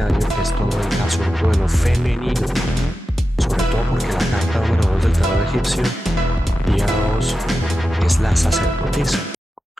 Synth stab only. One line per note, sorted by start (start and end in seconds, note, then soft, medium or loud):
0.30 0.41 E4 loud
0.30 0.41 B4 medium
0.30 0.41 E5 loud
3.59 3.70 E4 loud
3.59 3.70 B4 loud
3.59 3.70 E5 loud
5.23 5.39 E4 loud
5.23 5.39 B4 medium
5.23 5.39 E5 loud
6.17 6.26 E4 medium
6.17 6.26 B4 medium
6.17 6.26 E5 medium
6.88 6.98 E4 loud
6.88 6.98 B4 medium
6.88 6.98 E5 loud
8.52 8.68 E4 loud
8.52 8.68 B4 medium
8.52 8.68 E5 loud